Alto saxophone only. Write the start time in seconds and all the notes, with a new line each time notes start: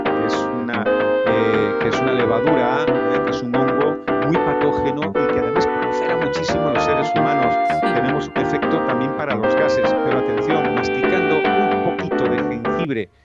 0.86 C5
1.40 A#4
1.93 G4
2.20 B4
5.15 A4
5.42 A4
5.69 B4
6.49 D5
6.76 D#5
7.02 F5
9.44 C5
9.98 A#4
10.11 G#4
10.51 G4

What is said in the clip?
que es una que es una levadura, que es un hongo muy patógeno y que además prolifera muchísimo en los seres humanos. Tenemos un efecto también para los gases, pero atención, masticando un poquito de jengibre